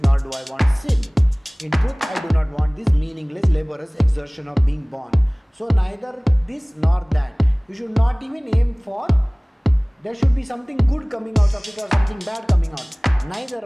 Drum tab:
CC |----------------|----------------|----------------|----------------|
HH |x-oxx-oxx-oxx-ox|----------------|----------------|----------------|
SH |xxxxxxxxxxxxxxxx|----------------|----------------|----------------|
CP |----x-------x-xx|----------------|----------------|----------------|
BD |o---o-o-o---o---|o-o-o---o---o---|o---o---o---o---|o-o-o---o---o---|

CC |----------------|x---------------|
HH |----------------|xxoxxxoxx-oxxxox|
SH |----------------|xx-xxx-xxx-xxx-x|
CP |----------------|----x-------x---|
BD |o---o---o---o---|o---o---o---o---|